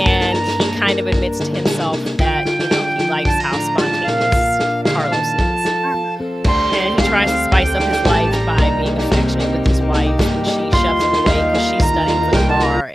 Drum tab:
CC |----------------|----------------|----------------|x---------------|
SD |ooooo-o-o-oooooo|o-ooo-o-o-o-oooo|o-o-ooo-o-o-----|o-o-o-o-o-ooo-o-|
BD |o-------o-------|o-------o-------|o-------o-------|o---o---o---o---|

CC |----------------|----------------|
SD |o-ooo-o-o-o-o-o-|o-ooo-o-o-o-o-o-|
BD |o---o---o---o---|o---o---o---o---|